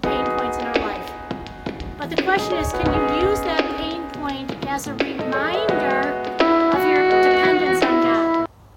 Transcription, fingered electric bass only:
X:1
M:4/4
L:1/16
Q:"Swing 16ths" 1/4=85
K:E
V:1 name="Fingered electric bass" clef=bass
E,,,3 z4 G,,,2 z E,,, E,, z B,,, z ^A,,, | A,,,3 z4 B,,,2 z C,, A,, z A,,, =F,,,2 | E,,,3 z4 G,,,2 z E,,, E,, z B,,, z ^A,,, |]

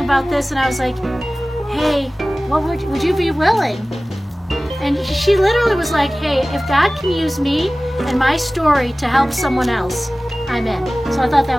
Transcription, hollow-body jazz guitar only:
X:1
M:4/4
L:1/8
Q:"Swing" 1/4=104
K:Abdor
V:1 name="Hollow-body jazz guitar"
z3 [G,CE] z3 [F,A,E=G] | z6 z [E,=A,=D=G] | z3 [=A,=D=G]3 z2 | z3 [=G,=B,D] z3 [E,_B,^C] |
z6 [^D,^A,^C] z |]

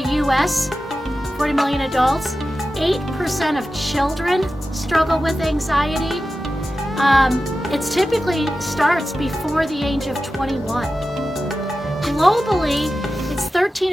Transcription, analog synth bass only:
X:1
M:4/4
L:1/16
Q:"Swing 16ths" 1/4=89
K:G
V:1 name="Analog synth bass" clef=bass
G,,,3 G,,, z2 G,,,3 z G,,,3 D,,3 | G,,,3 G,,, z2 G,,,3 z G,,,3 D,,3 | G,,,3 G,,, z2 G,,,3 z G,,,3 D,,3 | G,,,3 G,,, z2 G,,,3 z G,,3 G,,,3 |
D,,3 D,, z2 D,,3 z D,,3 A,,,3 |]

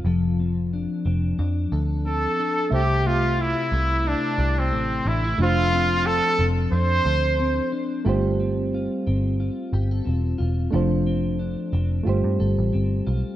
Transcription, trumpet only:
X:1
M:4/4
L:1/16
Q:"Swing 16ths" 1/4=90
K:Flyd
V:1 name="Trumpet"
z12 A4 | G2 F2 E4 D3 C3 E2 | F4 A2 z2 c6 z2 | z16 |
z16 |]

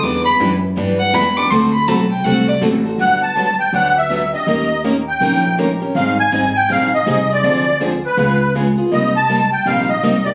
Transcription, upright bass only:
X:1
M:4/4
L:1/8
Q:"Swing" 1/4=162
K:Dmix
V:1 name="Upright bass" clef=bass
E,,2 F,,2 G,,2 E,,2 | D,,2 B,,,2 C,,2 A,,,2 | G,,,4 D,,4 | _E,,4 _B,,,4 |
_A,,,2 A,,,2 _B,,,2 C,,2 | D,,4 ^C,,4 | C,,4 _B,,,2 C,,2 |]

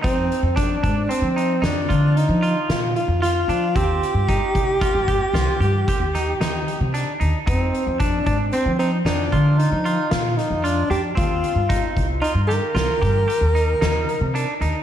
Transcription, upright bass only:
X:1
M:7/4
L:1/16
Q:1/4=113
K:Eb
V:1 name="Upright bass" clef=bass
F,,2 z F,,3 A,,2 z F,3 F,,2 D,3 F,2 z B,,2 z F,,3 F,2 | E,,2 z G,,2 z C,,2 z G,,2 z C,, z G,,2 z E,,3 E,,2 z C,2 z E,, z | F,,2 z F,,3 A,,2 z F,3 F,,2 D,3 F,2 z B,,2 z F,,3 F,,2 | E,,2 z G,,2 z C,,2 z G,,2 z C,, z G,,2 z E,,3 E,,2 z C,2 z E,, z |]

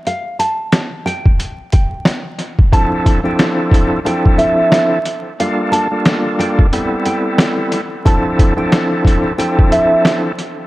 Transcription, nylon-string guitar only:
X:1
M:4/4
L:1/16
Q:"Swing 16ths" 1/4=90
K:Dm
V:1 name="Nylon-string guitar"
f2 a4 g4 g6 | a3 g4- g g2 e3 z3 | f2 a4 g4 g6 | a3 g4- g g2 e3 z3 |]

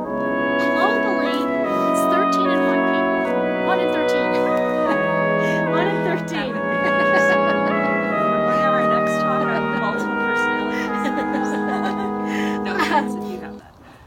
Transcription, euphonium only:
X:1
M:4/4
L:1/8
Q:1/4=73
K:G#m
V:1 name="Euphonium" clef=bass
B,4 A,2 A,2 | B,4 G,2 G, z | G,4 =G,4 | G,2 G,4- G, z |]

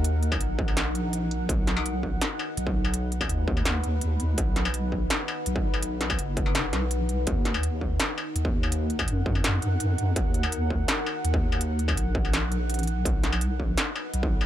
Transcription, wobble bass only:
X:1
M:4/4
L:1/8
Q:1/4=166
K:Ebm
V:1 name="Wobble bass" clef=bass
E,,2 B,,,6 | =B,,,4 z2 B,,,2- | =B,,,2 ^D,,6 | =B,,,4 z2 B,,,2- |
=B,,,2 ^F,,,3 B,,,3 | E,,4 z2 E,,2- | E,,2 G,,6 | z6 E,,2- |
E,,2 B,,,6 | =B,,,4 z2 B,,,2 |]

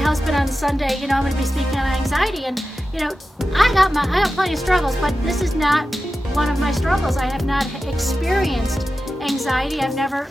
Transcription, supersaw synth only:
X:1
M:4/4
L:1/16
Q:"Swing 16ths" 1/4=143
K:Cphr
V:1 name="Supersaw synth"
[EBdfg]3 [EBdfg] z6 z [EBdfg] [Ccegb]4 | [Ccegb]3 [Ccegb] z12 | [Fcegab]3 [Fcegab] z6 z [Fcegab] [Fcegab]4 | [B,Bc=da]3 [B,Bcda] z6 z [B,Bcdg] [B,Bcda]4 |
[EBdfg]3 [EBdfg] z6 z [EBdfg] [Ccegb]4 | [Ccegb]3 [Ccegb] z12 |]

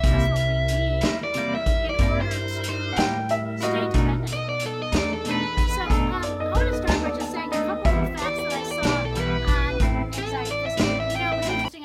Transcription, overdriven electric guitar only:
X:1
M:12/8
L:1/16
Q:3/8=61
K:Clyd
V:1 name="Overdriven electric guitar"
e6- e d2 e2 d2 c3 c2 z6 | z2 ^d =d A ^d =d A B4 z12 | z2 d d A d d A B4 z2 A2 d e d e g e g b |]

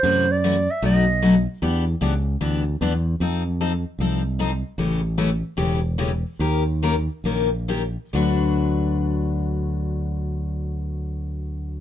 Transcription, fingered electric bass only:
X:1
M:4/4
L:1/8
Q:"Swing" 1/4=150
K:D
V:1 name="Fingered electric bass" clef=bass
F,,4 B,,,4 | E,,2 C,,2 D,,2 E,,2 | =F,,4 =C,,4 | A,,,4 E,,,4 |
_E,,4 _B,,,4 | D,,8- | D,,8 |]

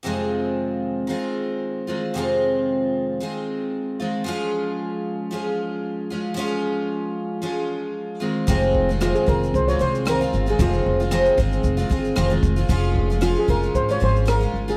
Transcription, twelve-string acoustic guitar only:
X:1
M:4/4
L:1/16
Q:"Swing 16ths" 1/4=114
K:Fm
V:1 name="Twelve-string acoustic guitar" clef=bass
[F,,C,E,A,CF]8 [E,A,CF]6 [E,A,CF]2 | [F,,C,E,A,CF]8 [E,A,CF]6 [E,A,CF]2 | [F,A,DF]8 [F,A,DF]6 [A,DF]2 | [F,A,DF]8 [F,A,DF]6 [E,A,CF]2 |
[F,,C,E,A,CF]3 [E,A,CF] [F,,C,E,A,CF]2 [E,A,CF]3 [E,A,CF] [E,A,CF]2 [F,,C,E,A,CF] [E,A,CF]2 [E,A,CF] | [F,,C,E,A,CF]3 [E,A,CF] [F,,C,E,A,CF]2 [E,A,CF]3 [E,A,CF] [E,A,CF]2 [F,,C,E,A,CF] [E,A,CF]2 [E,A,CF] | [F,A,DF]3 [A,DF] [F,A,DF]2 [F,A,DF]3 [A,DF] [F,A,DF]2 [F,A,DF] [A,DF]2 [A,DF] |]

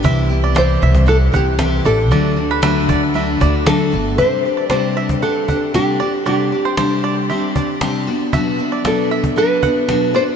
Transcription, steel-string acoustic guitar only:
X:1
M:4/4
L:1/8
Q:1/4=116
K:Clyd
V:1 name="Steel-string acoustic guitar"
[C,E,CEG] [CEG] [C,E,CEG]2 [E,CEG] [CEG] [C,E,CEG] [CEG] | [D,F,A,DF] [A,DF] [D,F,A,DF]2 [F,A,DF] [A,DF] [D,F,A,DF] [A,DF] | [C,G,CDG] [CDG] [C,G,CDG]2 [G,CDG] [CDG] [C,G,CDG] [CDG] | [C,G,CDG] [CDG] [C,G,CDG]2 [G,CDG] [CDG] [C,G,CDG] [B,DF] |
[B,,F,B,DF] [B,DF] [B,,F,B,DF]2 [F,B,DF] [B,DF] [B,,F,B,DF] [B,DF] |]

